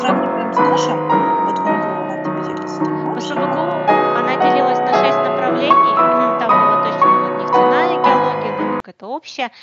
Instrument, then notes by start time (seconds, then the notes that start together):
grand piano
Already playing: C#4 E5
0.08 F#1 F#2 F#3 A#3 E4
0.57 G#1 G#2 D#3 G#3 D#4 B4 B5
1.10 F#1 F#2 E3 G#3 D#4 A#4 A#5
1.66 B0 B1 D#4 D#5
2.25 D#3 F#3 D#4
2.80 D#3 F#3 D#4
3.36 B0 B1
3.88 F#3 B3 D#4 G#4 D#5 G#5
4.40 F#3 B3 D#4 F#4 D#5 F#5
4.92 B0 B1 G#4 E5 G#5
5.47 E3 B3 E4
5.70 C#5 C#6
5.97 E3 B3 E4 E5 B5 E6
6.49 B0 B1 D#5 B5 D#6
7.01 F#3 B3 D#4 C#5 C#6
7.53 F#3 B3 D#4 B4 F#5 B5
8.04 G#1 G#2 B4 G#5 B5
8.58 G#3 B3 D#4